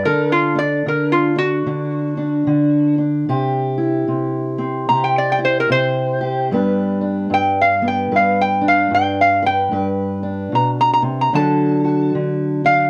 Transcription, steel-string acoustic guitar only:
0.00 0.54 D4 medium
0.06 0.85 D3 medium
0.06 3.24 A4 medium
0.55 1.34 D4 medium
0.86 1.65 D3 medium
1.36 1.65 D4 medium
1.66 2.45 D3 medium
1.66 2.16 D4 medium
2.17 2.97 D4 medium
2.47 3.24 D3 medium
2.98 3.25 D4 medium
3.29 4.07 C3 medium
3.29 4.90 G4 medium
3.78 5.38 E4 medium
4.08 4.88 C3 medium
4.58 6.47 C4 medium
4.90 5.69 C3 medium
4.90 6.20 G4 medium
5.39 6.46 E4 medium
5.70 6.50 C3 medium
6.21 6.54 G4 medium
6.51 7.29 G2 medium
6.51 9.69 G3 medium
6.51 7.81 B3 medium
6.51 7.01 D4 medium
6.51 8.10 B4 medium
7.01 8.61 D4 medium
7.30 8.10 G2 medium
7.82 9.69 B3 medium
8.11 8.90 G2 medium
8.11 9.41 B4 medium
8.62 10.22 D4 medium
8.91 9.71 G2 medium
9.43 9.69 B4 medium
9.72 10.52 G2 medium
9.72 11.30 B4 medium
10.23 11.33 D4 medium
10.52 11.02 B2 medium
11.02 11.32 C3 medium
11.33 12.13 D3 medium
11.33 12.90 F#3 medium
11.33 12.63 D4 medium
11.33 11.83 F#4 medium
11.33 12.90 A4 medium
11.84 12.90 F#4 medium
12.15 12.90 D3 medium
12.65 12.90 D4 medium

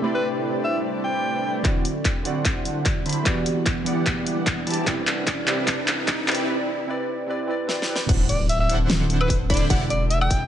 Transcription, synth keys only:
0.02 1.62 A3 medium
0.02 1.62 C4 medium
0.02 1.62 E4 medium
0.02 1.62 G4 medium
0.02 1.64 D5 medium
0.02 1.63 B5 medium
1.63 2.22 D3 medium
1.63 2.22 C4 medium
1.63 2.23 E4 medium
1.63 2.23 F#4 medium
1.63 2.24 D5 medium
2.23 3.23 D3 medium
2.23 3.23 C4 medium
2.23 3.24 E4 medium
2.23 3.24 F#4 medium
2.23 3.25 D5 medium
3.24 3.83 E3 medium
3.24 3.83 B3 medium
3.24 3.84 F#4 medium
3.24 3.85 G4 medium
3.28 3.85 D5 medium
3.84 4.84 E3 medium
3.84 4.84 B3 medium
3.84 4.85 G4 medium
3.84 4.85 F#5 medium
3.88 4.86 D5 medium
4.85 5.44 C3 medium
4.85 5.45 C4 medium
4.85 5.45 E4 medium
4.85 5.46 B4 medium
4.89 5.46 D5 medium
5.45 5.64 C3 medium
5.45 5.65 C4 medium
5.45 5.66 E4 medium
5.45 5.66 B4 medium
5.49 5.67 D5 medium
5.65 6.25 C3 medium
5.65 6.25 C4 medium
5.65 6.26 E4 medium
5.65 6.26 B4 medium
5.65 6.27 D5 medium
6.26 6.45 C3 medium
6.26 6.46 C4 medium
6.26 6.47 E4 medium
6.26 6.47 B4 medium
6.30 6.48 D5 medium
6.46 6.85 C3 medium
6.46 6.86 C4 medium
6.46 6.87 E4 medium
6.46 6.87 B4 medium
6.50 6.88 D5 loud
6.86 7.25 C3 medium
6.86 7.26 C4 medium
6.86 7.27 E4 medium
6.86 7.28 B4 medium
6.90 7.28 D5 loud
7.26 7.45 C3 medium
7.26 7.46 C4 medium
7.26 7.47 E4 medium
7.26 7.48 B4 medium
7.30 7.48 D5 loud
7.46 7.66 C3 medium
7.46 7.67 C4 medium
7.46 7.67 E4 medium
7.46 7.68 B4 medium
7.51 7.68 D5 loud
7.67 7.86 C3 medium
7.67 7.87 C4 medium
7.67 7.87 E4 medium
7.67 7.88 B4 medium
7.67 7.88 D5 loud
7.87 8.07 C3 medium
7.87 8.07 C4 medium
7.87 8.08 E4 medium
7.87 8.08 B4 medium
7.91 8.09 D5 loud

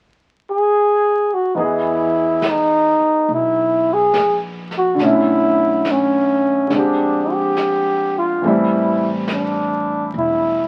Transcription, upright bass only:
1.57 2.96 E2 medium
3.00 muted upright bass stroke soft
3.29 4.10 B1 medium
4.14 4.96 A#1 medium
4.98 6.66 B1 medium
6.71 8.38 A#1 medium
8.44 10.10 A1 medium
10.14 10.68 E1 medium

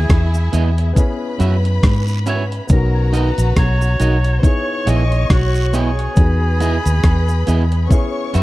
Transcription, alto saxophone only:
0.00 1.41 G#4 loud
2.29 2.45 C#5 medium
2.72 3.17 A#4 medium
3.15 3.58 B4 medium
3.58 4.34 C#5 loud
4.39 4.46 C5 medium
4.45 4.90 C#5 loud
4.89 5.33 D#5 loud
5.32 5.74 F#4 medium
5.75 8.31 G#4 loud

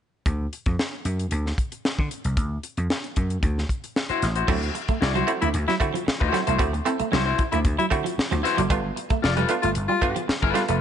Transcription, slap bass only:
0.26 0.46 D2 loud
0.66 0.75 F2 medium
1.05 1.25 F#2 medium
1.32 1.51 D2 medium
1.99 2.08 D3 medium
2.25 2.37 C2 medium
2.37 2.57 D2 loud
2.78 2.87 F2 medium
3.17 3.36 F#2 medium
3.43 3.62 D2 loud
4.10 muted slap bass stroke soft
4.23 4.42 A1 medium
4.49 4.68 D2 loud
4.89 muted slap bass stroke soft
5.02 5.21 C2 medium
5.42 5.51 D2 medium
5.54 5.64 D2 loud
5.81 5.91 D3 medium
6.08 muted slap bass stroke medium
6.21 6.30 D2 medium
6.48 6.60 C2 medium
6.60 6.79 D2 loud
7.00 muted slap bass stroke medium
7.13 7.32 C2 medium
7.53 7.62 D2 medium
7.65 7.75 D2 loud
7.92 8.02 D3 medium
8.18 muted slap bass stroke soft
8.32 8.41 D2 medium
8.58 8.67 F#1 medium
8.70 8.90 G1 loud
9.11 muted slap bass stroke soft
9.24 9.43 F1 medium
9.64 9.73 G1 medium
9.77 9.87 G1 medium
10.02 10.12 G2 medium
10.29 muted slap bass stroke soft
10.43 10.52 G1 medium
10.69 10.78 F1 medium

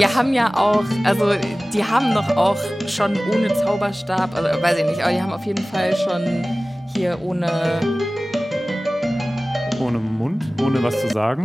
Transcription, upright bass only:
0.00 0.16 G#1 medium
0.22 0.70 G1 loud
0.73 1.54 C2 medium
1.60 2.08 D#2 loud
2.11 2.92 G#1 medium
2.98 3.46 G1 loud
3.50 4.31 C2 medium
4.36 4.84 D#2 medium
4.88 5.69 G#1 medium
5.74 6.23 G1 loud
6.26 7.07 C2 medium
7.13 7.61 D#2 medium
7.65 8.45 G#1 medium
8.51 8.99 G1 loud
9.03 9.83 C2 loud
9.89 10.37 D#2 loud
10.41 11.13 G#1 loud

